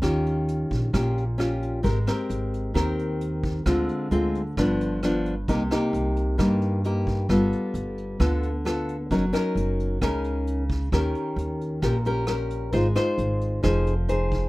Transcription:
0.02 upright bass D#2, nylon-string guitar D#3 C#4 F4 G4, kick, cross-stick, closed hi-hat
0.26 closed hi-hat
0.48 closed hi-hat
0.71 upright bass A#1, kick, closed hi-hat
0.93 upright bass A#1, nylon-string guitar A#2 C#4 F4 G4, kick, cross-stick, closed hi-hat
1.17 closed hi-hat
1.38 nylon-string guitar C#4 F4 G4, cross-stick, closed hi-hat
1.62 closed hi-hat
1.83 upright bass G#1, nylon-string guitar G#3 C4 G4 A#4, kick, closed hi-hat
2.07 nylon-string guitar C4 G4 A#4, cross-stick, closed hi-hat
2.29 upright bass G#1, closed hi-hat
2.54 closed hi-hat
2.74 upright bass D#2, nylon-string guitar D#3 C4 G4 A#4, kick, cross-stick, closed hi-hat
2.99 closed hi-hat
3.21 closed hi-hat
3.43 kick, closed hi-hat
3.66 upright bass D2, nylon-string guitar D3 G#3 C4 F4, kick, cross-stick, closed hi-hat
3.89 closed hi-hat
4.11 upright bass D2, nylon-string guitar G#3 C4 F4, closed hi-hat
4.35 closed hi-hat
4.57 upright bass G1, nylon-string guitar G2 F3 B3 D4, kick, cross-stick, closed hi-hat
4.81 closed hi-hat
5.03 nylon-string guitar F3 B3 D4, cross-stick, closed hi-hat
5.26 closed hi-hat
5.48 upright bass C2, nylon-string guitar C3 A#3 D#4 G4, kick, closed hi-hat
5.71 nylon-string guitar A#3 D#4 G4, cross-stick, closed hi-hat
5.93 upright bass C2, closed hi-hat
6.16 closed hi-hat
6.38 nylon-string guitar G2 A#3 D#4 G4, upright bass G2, kick, cross-stick, closed hi-hat
6.61 closed hi-hat
6.84 nylon-string guitar A#3 D#4 G4, closed hi-hat
7.07 kick, closed hi-hat
7.29 upright bass G1, nylon-string guitar G3 B3 F4 A4, kick, cross-stick, closed hi-hat
7.52 closed hi-hat
7.74 upright bass G1, closed hi-hat
7.98 closed hi-hat
8.20 upright bass D2, nylon-string guitar D3 B3 F4 A4, kick, cross-stick, closed hi-hat
8.43 closed hi-hat
8.65 nylon-string guitar B3 F4 A4, cross-stick, closed hi-hat
8.89 closed hi-hat
9.11 upright bass F#1, nylon-string guitar F#3 C#4 D#4 A#4, kick, closed hi-hat
9.33 nylon-string guitar C#4 D#4 A#4, cross-stick, closed hi-hat
9.55 upright bass F#1, closed hi-hat
9.80 closed hi-hat
10.02 upright bass C#2, nylon-string guitar C#3 C#4 D#4 A#4, kick, cross-stick, closed hi-hat
10.24 closed hi-hat
10.47 closed hi-hat
10.70 kick, closed hi-hat
10.92 upright bass D#2, nylon-string guitar D#3 C#4 G4 A#4, kick, cross-stick, closed hi-hat
11.15 closed hi-hat
11.36 upright bass D#2, closed hi-hat
11.61 closed hi-hat
11.82 upright bass A#1, nylon-string guitar A#2 C#4 G4 A#4, kick, cross-stick, closed hi-hat
12.05 nylon-string guitar C#4 G4 A#4, closed hi-hat
12.27 nylon-string guitar C#4 G4 A#4, cross-stick, closed hi-hat
12.50 closed hi-hat
12.72 upright bass G#1, nylon-string guitar G#3 D#4 F4 C5, kick, closed hi-hat
12.95 nylon-string guitar D#4 F4 C5, cross-stick, closed hi-hat
13.18 upright bass G#1, closed hi-hat
13.41 closed hi-hat
13.63 upright bass F1, nylon-string guitar F3 D#4 G#4 C5, kick, cross-stick, closed hi-hat
13.86 closed hi-hat
14.09 nylon-string guitar D#4 G#4 C5, closed hi-hat
14.32 kick, closed hi-hat

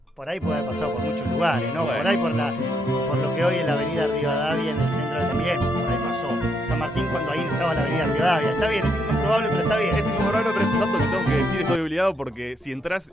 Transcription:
0.42 cello section F2, viola section A3, violin section F4 C5
0.69 cello section F2, viola section A3, violin section F4 C5
0.97 cello section F2, viola section A3, violin section F4 C5
1.24 cello section F2, viola section A3, violin section F4 C5
1.51 cello section A#2, viola section A#3, violin section F4 C#5
1.78 cello section A#2, viola section A#3, violin section F4 C#5
2.04 cello section A#2, viola section A#3, violin section F4 C#5
2.32 cello section A#2, viola section A#3, violin section F4 C#5
2.58 cello section C3, viola section G3, violin section E4 C5
2.86 cello section C3, viola section G3, violin section E4 C5
3.12 cello section C3, viola section G3, violin section E4 C5
3.39 cello section C3, viola section G3, violin section E4 C5
3.67 cello section C#3, viola section A3, violin section E4 A4
3.94 cello section C#3, viola section A3, violin section E4 A4
4.21 cello section C#3, viola section A3, violin section E4 A4
4.49 cello section C#3, viola section A3, violin section E4 A4, oboe G4
4.77 double bass section F1, cello section F2, french horn section F3 F4, viola section A3, violin section F4 F5, oboe A4
4.91 cello section F2, violin section A3, viola section A3
5.19 cello section F2, viola section A3, violin section F4
5.32 double bass section F1, cello section F2, violin section A3, viola section A3, oboe D5
5.60 double bass section F1, cello section F2, viola section A3, violin section F4
5.73 cello section F2, viola section A3, violin section A3
5.88 double bass section A#1, cello section A#2, viola section A#3, violin section F4, oboe C#5
6.02 cello section A#2, viola section A#3, violin section A#3
6.28 cello section A#2, viola section A#3, violin section F4
6.41 double bass section A#1, cello section A#2, violin section A#3, viola section A#3, oboe A#4
6.69 double bass section A#1, cello section A#2, viola section A#3, violin section F4
6.82 oboe C5
6.95 double bass section C2, cello section C3, french horn section E3 G4, viola section G3, violin section C4 E5, oboe C5
7.10 cello section C3, violin section G3, viola section G3
7.37 cello section C3, viola section G3, violin section C4
7.49 double bass section C2, cello section C3, violin section G3, viola section G3, oboe A#4
7.76 double bass section C2, cello section C3, viola section G3, violin section C4
7.90 cello section C3, violin section G3, viola section G3
8.02 double bass section C#2, cello section C#3, viola section A3, violin section E4, french horn section A4, oboe A4
8.17 cello section C#3, viola section A3, violin section A3
8.43 cello section C#3, viola section A3, violin section E4
8.57 double bass section C#2, cello section C#3, viola section A3, violin section A3
8.82 double bass section C#2, cello section C#3, viola section A3, violin section E4, oboe G4
9.10 double bass section D2, cello section D3, french horn section F3, viola section A3, violin section D4 F5, oboe A4
9.24 cello section D3, violin section A3, viola section A3
9.51 cello section D3, viola section A3, violin section D4
9.65 double bass section D2, cello section D3, violin section A3, viola section A3, oboe D5
9.92 double bass section D2, cello section D3, viola section A3, violin section D4
10.05 cello section D3, violin section A3, viola section A3
10.19 double bass section G1, cello section G2, french horn section A#3, viola section A#3, violin section D4 A5, oboe C5
10.33 cello section G2, violin section A3, viola section A#3
10.59 cello section G2, viola section A#3, violin section D4
10.72 double bass section G1, cello section G2, violin section A3, viola section A#3
10.99 double bass section G1, cello section G2, viola section A#3, violin section D4, oboe A#4
11.26 double bass section C2, cello section C3, french horn section G3 F4, viola section C4, violin section F4 G5, oboe G4
11.39 cello section C3, violin section G3, viola section C4
11.64 cello section C3, viola section C4, violin section F4, oboe A4

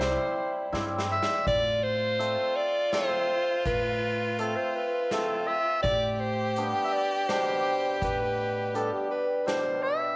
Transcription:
Already playing: upright bass C2, violin E4, clarinet C5
0.01 hammered dulcimer G3 C4 E4, snare, closed hi-hat
0.72 upright bass G2, hammered dulcimer G3 C4 E4, snare
0.99 snare
1.11 clarinet E5
1.23 snare
1.47 upright bass A2, violin F4, clarinet D5, kick, closed hi-hat
1.83 clarinet C5
2.19 hammered dulcimer A3 C4 E5, closed hi-hat
2.56 clarinet D5
2.92 hammered dulcimer A3 C4 E5, clarinet C5, snare, closed hi-hat
3.65 upright bass A2, clarinet B4, kick, closed hi-hat
4.39 hammered dulcimer A3 C4 E5, clarinet A4, closed hi-hat
4.56 clarinet C5
4.75 clarinet B4
5.11 hammered dulcimer A3 C4 E5, clarinet A4, snare, closed hi-hat
5.47 clarinet E5
5.83 upright bass A2, violin G4, clarinet D5, kick, closed hi-hat
6.13 clarinet D5
6.20 clarinet C5
6.56 hammered dulcimer G3 B3 D4, closed hi-hat
6.84 clarinet E5
6.93 clarinet D5
7.28 hammered dulcimer B2 G3 D4, clarinet C5, snare, closed hi-hat
8.02 upright bass A2, clarinet B4, kick, closed hi-hat
8.74 hammered dulcimer G3 B3 D4, clarinet A4, closed hi-hat
8.93 clarinet G4
9.11 clarinet B4
9.46 hammered dulcimer B2 G3 D4, clarinet C5, snare, closed hi-hat
9.83 clarinet E5

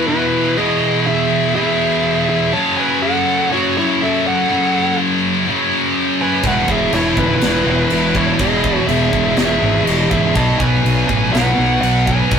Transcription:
Already playing: distorted electric guitar E2 B2 E3
0.07 lead electric guitar E4 B4
0.56 distorted electric guitar E2 B2 E3, lead electric guitar G#4 D#5
1.07 lead electric guitar G#4 E5
1.55 distorted electric guitar E2 B2 E3, lead electric guitar G#4 E5
2.29 lead electric guitar G#4 E5
2.53 distorted electric guitar F#2 C#3 F#3, lead electric guitar C#5 A5
2.77 lead electric guitar B4 G#5
3.02 lead electric guitar A4 F#5
3.50 distorted electric guitar F#2 C#3 F#3, lead electric guitar F#4 C#5
3.78 lead electric guitar E4 C#5
4.02 lead electric guitar A4 E5
4.26 lead electric guitar A4 F#5
4.48 distorted electric guitar F#2 C#3 F#3
5.46 distorted electric guitar F#2 C#3 F#3
6.21 lead electric guitar B4 G#5
6.43 fingered electric bass E1, distorted electric guitar E2 B2 E3, kick, crash
6.47 lead electric guitar B4 F#5
6.68 fingered electric bass E1, lead electric guitar G#4 E5, kick
6.93 fingered electric bass E1, lead electric guitar E4 C#5, crash
7.17 fingered electric bass C#1, lead electric guitar E4 B4, kick
7.41 fingered electric bass E1, distorted electric guitar E2 B2 E3, snare, crash
7.66 fingered electric bass E1
7.90 fingered electric bass E1, lead electric guitar E4 B4, crash
8.15 lead electric guitar E4 C#5, kick
8.38 fingered electric bass E1, distorted electric guitar E2 B2 E3, lead electric guitar G#4 D#5, kick, crash
8.64 kick
8.88 fingered electric bass E1, lead electric guitar G#4 E5, crash
9.13 fingered electric bass E1, kick
9.37 fingered electric bass E1, distorted electric guitar E2 B2 E3, lead electric guitar G#4 E5, snare, crash
9.62 fingered electric bass G#1
9.86 fingered electric bass E1, lead electric guitar G4 D#5, crash
10.11 fingered electric bass C#1, lead electric guitar G#4 E5, kick
10.35 fingered electric bass B1, distorted electric guitar B2 F#3 B3, lead electric guitar D#5 A5, kick, crash
10.60 fingered electric bass B1, lead electric guitar B4 G#5, kick
10.85 fingered electric bass B1, crash
11.09 fingered electric bass A1, kick
11.33 fingered electric bass B1, distorted electric guitar B2 F#3 B3, lead electric guitar B4 F#5, snare, crash
11.58 fingered electric bass B1
11.81 fingered electric bass B1, lead electric guitar B4 F#5, crash
12.07 lead electric guitar B4 G#5, kick
12.31 fingered electric bass B1, distorted electric guitar B2 F#3 B3, kick, crash

